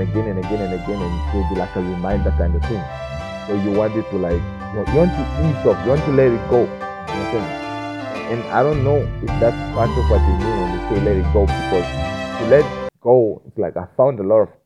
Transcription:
Already playing: G#1 F4 A4 D5 E5
0.14 A4 D5 E5
0.42 G1 D4 G4 C5 F5
0.86 C6
0.97 D2 D4 G4 C5 F5 B5
1.26 G4 C5 F5 A5
1.55 G1 D4 G4 B4 F5
1.83 G5
2.10 D2 D4 G4 B4 F5
2.63 C2 E4 G4 C5 D5 G5
2.91 E5
3.19 G2 E4 G4 C5 D5
3.49 G4 C5 D5
3.56 D5
3.73 C2 E4 G4 C5 D5
4.30 G2 E4 G4 C5 D5
4.60 G4 C5 D5
4.86 C2 D4 G4 C5 D5 G5
5.17 C4 E5
5.43 G2 D4 G4 C5 D5
5.71 G4 C5 D5
5.76 C4 E5
5.81 B3 D5
5.96 C2 G3 D4 G4 C5 D5
6.51 G2 D4 G4 C5 D5
6.81 G4 C5 D5
7.07 D2 F4 A4 D5 E5 G5
7.13 E4
7.40 D4 F5
7.62 A1 F4 A4 D5
8.00 C4 E5
8.15 D2 A3 F4 A4 D5 E5
8.72 A1 F4 A4 D5 E5
9.02 G1
9.27 G1 D4 G4 C5 F5
9.33 D4 F5
9.73 A4 C6
9.84 D2 D4 G4 C5 F5 B5
10.13 F4 G4 C5 F5 A5
10.39 G1 D4 F4 G4 B4 F5 A5
10.67 D4 G5
10.95 D2 D4 G4 B4 F5
11.24 G4 B4 F5
11.47 C2 E4 G4 C5 D5 G5
11.77 C4 E5
12.04 G2 E4 G4 C5 D5
12.32 G4 C5 D5
12.39 B3 D5
12.56 C2 G3 E4 C5
12.60 G3 G4 C5 D5
12.65 G3 B4
12.74 C5

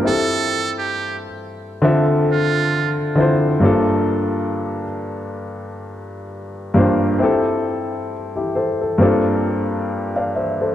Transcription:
0.02 C4 E4 G4
0.07 A4
0.78 G4
1.82 D3 C4 F4 E5
1.87 A4
2.32 F4
3.15 D3 C4 E4 F4
3.21 C5
3.60 G2 A#3 D4 F4
3.65 A4
6.74 G2 A#3 D4 F4
6.78 C5
7.18 C4 E4 G4
7.23 A4
8.36 E4 G4
8.55 A4 C5
8.81 A4
8.98 G2 A#3 C4 D4 F4
9.03 A4
10.16 D5 F5
10.35 C5 E5
10.61 A4 C5

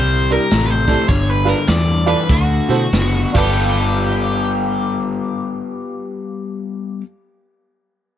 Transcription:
Already playing: C2 C3 G3 C5
0.30 D4 E4 G4 A#4, closed hi-hat
0.51 A1 C3 A3, snare, closed hi-hat
0.67 B4
0.71 C5
0.87 C3 A3 D4 E4 G4 A4, kick, snare, closed hi-hat
1.08 G1 G2 D3 C#5, kick, closed hi-hat
1.30 B4
1.45 D4 F4 A4 A#4 B4, snare, closed hi-hat
1.68 E2 G2 E3 D5, snare, closed hi-hat
2.06 G2 E3 D4 F4 A4 B4 D5, closed hi-hat
2.29 D2 D3 A3 F#4, kick, closed hi-hat
2.69 B2 E4 F#4 A4 C5, snare, closed hi-hat
2.93 F#1 D3 B3, snare, closed hi-hat
3.32 G1 G3 B3 D4 F4 A4, kick, crash
3.36 F4 G4 A4 B4

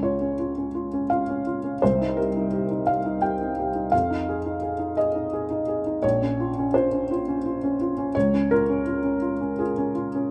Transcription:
Already playing: C#2 C#4
0.03 F4 C#5
0.21 C#4
0.39 F4
0.57 C#4
0.74 F4
0.93 C#4
1.10 F4 F5
1.29 C#4
1.47 F4
1.64 C#4
1.82 C2 C5
2.01 D#4
2.17 G4 A#4
2.36 D#4
2.53 G4
2.71 D#4
2.87 G4 F5
3.05 D#4
3.22 G4 G5
3.41 D#4
3.59 G4
3.75 D#4
3.92 F2 F5
4.10 D#4
4.29 G#4
4.45 D#4
4.62 G#4
4.79 D#4
4.97 G#4 D#5
5.15 D#4
5.33 G#4
5.50 D#4
5.68 G#4
5.86 D#4
6.03 A#1 C#5
6.22 C#4
6.40 F4
6.58 C#4
6.74 F4 C5
6.92 C#4
7.11 F4
7.28 C#4
7.46 F4
7.63 C#4
7.81 F4
7.98 C#4
8.15 C#2 C#5
8.34 C#4
8.51 F4 A#4
8.69 C#4
8.87 F4
9.03 C#4
9.22 F4
9.41 C#4
9.59 F4 G#4
9.78 C#4
9.95 F4
10.15 C#4

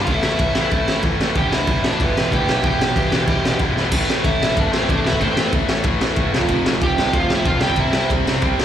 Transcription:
0.04 F4 F5, crash
0.08 A1 A2 E3 A3 E4, kick
0.12 E5
0.23 E2, snare
0.39 A1 A2 E3, kick, crash
0.43 A3
0.55 A1 A2 E3 A3, snare
0.59 A2
0.71 A1 A2 E3 A3, kick, crash
0.88 A1, snare
1.02 A1 A2 E3 A3, kick, crash
1.20 A1 A2 E3 A3, snare
1.35 E1 E2 B2 E3 G4 G5, kick, crash
1.51 D2 E4 E5, snare
1.67 B1 E2 B2 E3, kick, crash
1.83 A1 E2 B2 E3 D4, snare
1.89 D5
2.00 G1 E2 B2 E3 B3, kick, crash
2.05 B4
2.16 E1, snare
2.31 D2 E2 B2 E3 G4 G5, kick, crash
2.48 B1 E2 B2 E3, snare
2.63 E1 E2 B2 E3, kick, crash
2.67 G4 G5
2.79 B1, snare
2.95 E1 E2 B2 E3, kick, crash
3.11 E1 E2 B2 E3, snare
3.15 E2
3.27 E1 E2 B2 E3, kick, crash
3.43 E1, snare
3.59 E1 E2 B2 E3, kick, crash
3.76 E1 E2 B2 E3, snare
3.91 A1 A2 E3 A3, kick, crash
3.96 A3
4.07 A1, snare
4.24 A1 A2 E3 A3 E4 E5, kick, ride
4.40 E1 A2 E3 A3, snare
4.55 G1 A2 E3 A3 D4 D5, kick, ride
4.72 A1 E3 A3 C4 C5, snare
4.76 A2
4.89 E2 A2 E3 A3 D4 D5, kick, ride
4.93 A3
5.04 E1 A2 E3 A3 E4 E5, snare
5.13 kick
5.20 A1 A2 E3 A3 C4 C5, kick, ride
5.24 A3
5.36 A1, snare
5.52 A1 A2 E3 A3, kick, ride
5.68 A1 A2 E3 A3, snare
5.83 A1 A2 E3 A3, kick, ride
6.01 A1 E3 A3, snare
6.05 A2
6.16 E1 A2 E3 A3, kick, ride
6.20 E3 A3
6.33 F1 F2 C3 F3, snare
6.38 F3, kick
6.48 F1 F2 C3 F3, kick, ride
6.65 F1, snare
6.81 F1 F2 C3 F3 G4, kick, ride
6.87 G5
6.96 C2 F2 C3 F3, snare
7.13 D2 F2 C3 F3 F4 F5, kick, ride
7.18 F3
7.28 F1 F3, snare
7.32 F2 C3 E4 E5
7.45 B1 F2 C3 F3 F4 F5, kick, ride
7.61 C2 C3 G3 C4 G4 G5, snare
7.65 G3 C4
7.70 kick
7.76 C2 C3 G3 C4 E4 E5, kick, ride
7.92 C2, snare
8.10 C2 C3 G3 C4, kick, ride
8.26 C2 C3 G3 C4, snare
8.42 C2 C3 G3 C4, kick, ride
8.46 C4
8.58 C2 G3 C4, snare

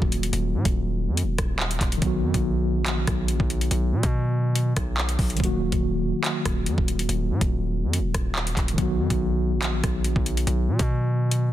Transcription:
Already playing: D#3 F#3 A#3 F#4
0.02 D#1, kick
0.12 closed hi-hat
0.23 closed hi-hat
0.33 D#1, closed hi-hat
0.54 A#2
0.65 D#1, kick, closed hi-hat
1.08 F#2
1.17 closed hi-hat
1.23 D#1
1.38 D#1, kick, cross-stick, closed hi-hat
1.60 clap
1.71 closed hi-hat
1.81 D#1, kick, clap, closed hi-hat
1.92 closed hi-hat
1.97 D#3 F#3
2.02 B1 B3, kick, closed hi-hat
2.07 F#4
2.23 F#2
2.34 B1, kick, closed hi-hat
2.77 A#1
2.86 clap, closed hi-hat
3.07 B1, kick, cross-stick, closed hi-hat
3.28 A#1, closed hi-hat
3.40 B1, kick
3.50 closed hi-hat
3.61 closed hi-hat
3.71 B1, closed hi-hat
3.92 B2
4.03 B2, kick, closed hi-hat
4.55 closed hi-hat
4.77 B1, kick, cross-stick, closed hi-hat
4.98 clap
5.09 closed hi-hat
5.19 B1, kick, open hi-hat
5.30 closed hi-hat
5.35 D#3 F#3, closed hi-hat
5.40 D#1 A#3, kick, closed hi-hat
5.45 F#4
5.72 D#1, kick, closed hi-hat
6.24 clap, closed hi-hat
6.46 D#1, kick, cross-stick, closed hi-hat
6.66 F#2, closed hi-hat
6.78 D#1, kick
6.88 closed hi-hat
6.99 closed hi-hat
7.09 D#1, closed hi-hat
7.30 A#2
7.41 D#1, kick, closed hi-hat
7.83 F#2
7.93 closed hi-hat
7.99 D#1
8.14 D#1, kick, cross-stick, closed hi-hat
8.36 clap
8.47 closed hi-hat
8.57 D#1, kick, clap, closed hi-hat
8.68 closed hi-hat
8.73 D#3 F#3
8.78 B1 B3, kick, closed hi-hat
8.83 F#4
8.99 F#2
9.10 B1, kick, closed hi-hat
9.53 A#1
9.62 clap, closed hi-hat
9.84 B1, kick, cross-stick, closed hi-hat
10.04 A#1, closed hi-hat
10.16 B1, kick
10.26 closed hi-hat
10.37 closed hi-hat
10.47 B1, closed hi-hat
10.68 B2
10.79 B2, kick, closed hi-hat
11.31 closed hi-hat

